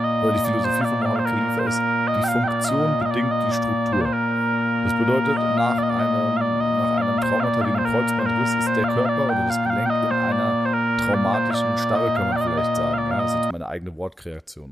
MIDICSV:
0, 0, Header, 1, 2, 480
1, 0, Start_track
1, 0, Key_signature, -2, "major"
1, 0, Tempo, 821918
1, 500, Time_signature, 2, 2, 24, 8
1, 7888, End_track
2, 0, Start_track
2, 0, Title_t, "Bagpipes"
2, 0, Program_c, 0, 109
2, 0, Note_on_c, 0, 46, 89
2, 0, Note_on_c, 0, 58, 89
2, 23, Note_on_c, 0, 75, 87
2, 260, Note_off_c, 0, 75, 0
2, 260, Note_on_c, 0, 74, 92
2, 376, Note_off_c, 0, 74, 0
2, 376, Note_on_c, 0, 72, 83
2, 474, Note_off_c, 0, 72, 0
2, 474, Note_on_c, 0, 77, 91
2, 494, Note_off_c, 0, 77, 0
2, 494, Note_on_c, 0, 74, 91
2, 595, Note_off_c, 0, 74, 0
2, 595, Note_on_c, 0, 77, 84
2, 615, Note_off_c, 0, 77, 0
2, 615, Note_on_c, 0, 74, 84
2, 676, Note_off_c, 0, 74, 0
2, 676, Note_on_c, 0, 77, 60
2, 695, Note_off_c, 0, 77, 0
2, 695, Note_on_c, 0, 72, 60
2, 734, Note_off_c, 0, 72, 0
2, 734, Note_on_c, 0, 70, 77
2, 931, Note_off_c, 0, 70, 0
2, 931, Note_on_c, 0, 72, 57
2, 975, Note_off_c, 0, 72, 0
2, 975, Note_on_c, 0, 70, 86
2, 1213, Note_off_c, 0, 70, 0
2, 1213, Note_on_c, 0, 75, 96
2, 1307, Note_off_c, 0, 75, 0
2, 1307, Note_on_c, 0, 79, 90
2, 1332, Note_off_c, 0, 79, 0
2, 1332, Note_on_c, 0, 77, 90
2, 1423, Note_off_c, 0, 77, 0
2, 1423, Note_on_c, 0, 79, 91
2, 1447, Note_off_c, 0, 79, 0
2, 1447, Note_on_c, 0, 74, 91
2, 1545, Note_off_c, 0, 74, 0
2, 1545, Note_on_c, 0, 77, 80
2, 1568, Note_off_c, 0, 77, 0
2, 1568, Note_on_c, 0, 75, 80
2, 1759, Note_off_c, 0, 75, 0
2, 1760, Note_on_c, 0, 77, 58
2, 1784, Note_off_c, 0, 77, 0
2, 1784, Note_on_c, 0, 75, 58
2, 1814, Note_off_c, 0, 75, 0
2, 1814, Note_on_c, 0, 74, 83
2, 1934, Note_off_c, 0, 74, 0
2, 1934, Note_on_c, 0, 75, 81
2, 2053, Note_off_c, 0, 75, 0
2, 2053, Note_on_c, 0, 74, 79
2, 2293, Note_off_c, 0, 74, 0
2, 2293, Note_on_c, 0, 72, 81
2, 2342, Note_off_c, 0, 72, 0
2, 2342, Note_on_c, 0, 74, 54
2, 2367, Note_off_c, 0, 74, 0
2, 2367, Note_on_c, 0, 72, 54
2, 2413, Note_off_c, 0, 72, 0
2, 2413, Note_on_c, 0, 70, 71
2, 3135, Note_off_c, 0, 70, 0
2, 3135, Note_on_c, 0, 75, 98
2, 3255, Note_off_c, 0, 75, 0
2, 3255, Note_on_c, 0, 77, 88
2, 3378, Note_off_c, 0, 77, 0
2, 3378, Note_on_c, 0, 74, 96
2, 3404, Note_off_c, 0, 74, 0
2, 3404, Note_on_c, 0, 75, 76
2, 3444, Note_off_c, 0, 75, 0
2, 3444, Note_on_c, 0, 74, 92
2, 3499, Note_off_c, 0, 74, 0
2, 3499, Note_on_c, 0, 75, 87
2, 3719, Note_off_c, 0, 75, 0
2, 3719, Note_on_c, 0, 77, 87
2, 3744, Note_off_c, 0, 77, 0
2, 3744, Note_on_c, 0, 74, 87
2, 3857, Note_off_c, 0, 74, 0
2, 3857, Note_on_c, 0, 75, 94
2, 4075, Note_off_c, 0, 75, 0
2, 4075, Note_on_c, 0, 77, 95
2, 4098, Note_off_c, 0, 77, 0
2, 4098, Note_on_c, 0, 74, 95
2, 4195, Note_off_c, 0, 74, 0
2, 4195, Note_on_c, 0, 77, 91
2, 4219, Note_off_c, 0, 77, 0
2, 4219, Note_on_c, 0, 72, 91
2, 4322, Note_off_c, 0, 72, 0
2, 4322, Note_on_c, 0, 77, 96
2, 4341, Note_off_c, 0, 77, 0
2, 4341, Note_on_c, 0, 74, 96
2, 4446, Note_off_c, 0, 74, 0
2, 4446, Note_on_c, 0, 77, 87
2, 4465, Note_off_c, 0, 77, 0
2, 4465, Note_on_c, 0, 74, 87
2, 4526, Note_off_c, 0, 74, 0
2, 4526, Note_on_c, 0, 77, 64
2, 4545, Note_off_c, 0, 77, 0
2, 4545, Note_on_c, 0, 72, 64
2, 4586, Note_off_c, 0, 72, 0
2, 4586, Note_on_c, 0, 70, 82
2, 4785, Note_off_c, 0, 70, 0
2, 4785, Note_on_c, 0, 72, 63
2, 4824, Note_off_c, 0, 72, 0
2, 4824, Note_on_c, 0, 70, 90
2, 5063, Note_off_c, 0, 70, 0
2, 5063, Note_on_c, 0, 72, 97
2, 5163, Note_off_c, 0, 72, 0
2, 5163, Note_on_c, 0, 77, 94
2, 5188, Note_off_c, 0, 77, 0
2, 5188, Note_on_c, 0, 74, 94
2, 5288, Note_off_c, 0, 74, 0
2, 5288, Note_on_c, 0, 77, 99
2, 5308, Note_off_c, 0, 77, 0
2, 5308, Note_on_c, 0, 74, 99
2, 5428, Note_off_c, 0, 74, 0
2, 5428, Note_on_c, 0, 79, 98
2, 5549, Note_off_c, 0, 79, 0
2, 5549, Note_on_c, 0, 77, 90
2, 5640, Note_off_c, 0, 77, 0
2, 5640, Note_on_c, 0, 79, 93
2, 5665, Note_off_c, 0, 79, 0
2, 5665, Note_on_c, 0, 77, 93
2, 5757, Note_off_c, 0, 77, 0
2, 5757, Note_on_c, 0, 79, 99
2, 5781, Note_off_c, 0, 79, 0
2, 5781, Note_on_c, 0, 75, 99
2, 5903, Note_off_c, 0, 75, 0
2, 5903, Note_on_c, 0, 72, 88
2, 6026, Note_off_c, 0, 72, 0
2, 6026, Note_on_c, 0, 74, 98
2, 6223, Note_off_c, 0, 74, 0
2, 6223, Note_on_c, 0, 72, 72
2, 6271, Note_off_c, 0, 72, 0
2, 6271, Note_on_c, 0, 70, 92
2, 6506, Note_off_c, 0, 70, 0
2, 6506, Note_on_c, 0, 74, 81
2, 6622, Note_off_c, 0, 74, 0
2, 6622, Note_on_c, 0, 72, 80
2, 6720, Note_off_c, 0, 72, 0
2, 6720, Note_on_c, 0, 77, 93
2, 6740, Note_off_c, 0, 77, 0
2, 6740, Note_on_c, 0, 74, 93
2, 6980, Note_off_c, 0, 74, 0
2, 6980, Note_on_c, 0, 75, 101
2, 7104, Note_off_c, 0, 75, 0
2, 7104, Note_on_c, 0, 77, 98
2, 7196, Note_off_c, 0, 77, 0
2, 7196, Note_on_c, 0, 79, 93
2, 7219, Note_off_c, 0, 79, 0
2, 7219, Note_on_c, 0, 74, 93
2, 7247, Note_off_c, 0, 74, 0
2, 7247, Note_on_c, 0, 75, 78
2, 7283, Note_off_c, 0, 75, 0
2, 7283, Note_on_c, 0, 74, 98
2, 7344, Note_off_c, 0, 74, 0
2, 7344, Note_on_c, 0, 75, 87
2, 7555, Note_off_c, 0, 75, 0
2, 7555, Note_on_c, 0, 77, 78
2, 7581, Note_off_c, 0, 77, 0
2, 7581, Note_on_c, 0, 74, 78
2, 7656, Note_off_c, 0, 74, 0
2, 7656, Note_on_c, 0, 77, 67
2, 7704, Note_off_c, 0, 77, 0
2, 7704, Note_on_c, 0, 75, 89
2, 7887, Note_off_c, 0, 75, 0
2, 7888, Note_off_c, 0, 46, 0
2, 7888, Note_off_c, 0, 58, 0
2, 7888, End_track
0, 0, End_of_file